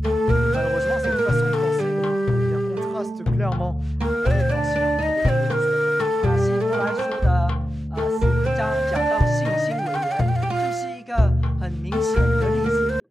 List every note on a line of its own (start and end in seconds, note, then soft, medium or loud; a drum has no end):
0.00 0.14 D2 medium
0.04 0.29 A3 medium
0.04 0.32 A4 medium
0.04 darbuka tek medium
0.17 darbuka ka soft
0.28 1.12 D2 medium
0.28 0.55 A#3 medium
0.28 0.56 A#4 medium
0.28 darbuka dum medium
0.54 1.06 C4 medium
0.54 1.06 C5 medium
0.54 darbuka ka soft
0.67 darbuka ka soft
1.04 1.12 A#3 medium
1.04 1.55 A#4 medium
1.12 1.18 A3 medium
1.19 1.78 A#3 medium
1.29 2.11 D3 medium
1.29 darbuka dum medium
1.53 1.82 A4 medium
1.53 darbuka tek medium
1.66 darbuka ka soft
1.79 2.76 G3 medium
1.79 3.03 G4 medium
2.04 darbuka tek medium
2.15 darbuka ka soft
2.28 2.48 F2 medium
2.28 darbuka dum medium
2.52 darbuka ka soft
2.65 darbuka ka soft
2.77 3.00 A3 medium
3.26 4.09 D2 medium
3.26 darbuka dum medium
3.52 darbuka tek medium
3.65 darbuka ka soft
4.00 4.26 A#3 medium
4.00 4.28 A#4 medium
4.00 darbuka tek medium
4.14 darbuka ka soft
4.25 5.08 D2 medium
4.25 4.49 C4 medium
4.25 4.32 C5 medium
4.25 darbuka dum medium
4.31 4.42 D5 medium
4.40 4.53 C5 medium
4.49 4.74 D4 medium
4.49 5.04 D5 medium
4.49 darbuka ka soft
4.64 darbuka ka soft
4.75 4.98 D4 medium
4.99 5.25 D#4 medium
4.99 5.30 D#5 medium
5.25 6.07 D3 medium
5.25 5.51 C4 medium
5.25 5.54 C5 medium
5.25 darbuka dum medium
5.50 5.99 A#3 medium
5.50 6.02 A#4 medium
5.50 darbuka tek medium
5.63 darbuka ka soft
5.99 6.23 A3 medium
5.99 6.26 A4 medium
5.99 darbuka tek medium
6.12 darbuka ka soft
6.23 6.44 F2 medium
6.23 6.58 G3 medium
6.23 6.63 G4 medium
6.23 darbuka dum medium
6.50 darbuka ka soft
6.60 6.72 A3 medium
6.60 6.75 A4 medium
6.60 darbuka ka soft
6.73 6.79 A#3 medium
6.73 6.99 A#4 medium
6.73 darbuka tek soft
6.80 6.86 A3 medium
6.87 6.99 A#3 medium
6.87 darbuka ka medium
6.98 7.21 C4 medium
6.98 7.23 C5 medium
6.98 darbuka tek medium
7.12 darbuka ka medium
7.22 8.04 D2 medium
7.22 darbuka dum medium
7.49 darbuka tek medium
7.61 darbuka ka soft
7.97 8.21 A3 medium
7.97 8.20 A4 medium
7.97 darbuka tek medium
8.11 darbuka ka soft
8.21 9.04 D2 medium
8.21 8.47 A#3 medium
8.21 8.47 A#4 medium
8.21 darbuka dum medium
8.46 8.95 C4 medium
8.46 8.97 C5 medium
8.59 darbuka ka soft
8.96 9.45 D4 medium
8.96 9.48 D5 medium
9.20 10.02 D3 loud
9.20 darbuka dum medium
9.45 9.69 D#4 medium
9.45 9.73 D#5 medium
9.45 darbuka tek medium
9.58 darbuka ka soft
9.71 9.80 F5 medium
9.79 9.88 G5 medium
9.87 9.97 F5 medium
9.94 10.04 G5 medium
9.94 darbuka tek medium
10.03 10.13 F5 medium
10.07 darbuka ka soft
10.12 10.21 G5 medium
10.19 10.40 F2 medium
10.19 10.30 F5 medium
10.19 darbuka dum medium
10.29 10.37 G5 medium
10.36 10.44 F5 medium
10.43 10.50 G4 medium
10.43 10.52 G5 medium
10.43 darbuka ka soft
10.50 10.90 F4 medium
10.50 10.94 F5 medium
10.56 darbuka ka soft
11.18 12.00 D2 medium
11.18 darbuka dum medium
11.43 darbuka tek medium
11.55 darbuka ka soft
11.92 12.16 A3 medium
11.92 12.16 A4 medium
11.92 darbuka tek medium
12.05 darbuka ka soft
12.15 12.98 D2 medium
12.15 12.42 A#3 medium
12.15 12.43 A#4 medium
12.15 darbuka dum medium
12.41 12.65 A3 medium
12.41 12.66 A4 medium
12.41 darbuka ka soft
12.53 darbuka ka soft
12.65 13.00 A#3 medium
12.65 12.91 A#4 medium
12.89 13.00 C5 medium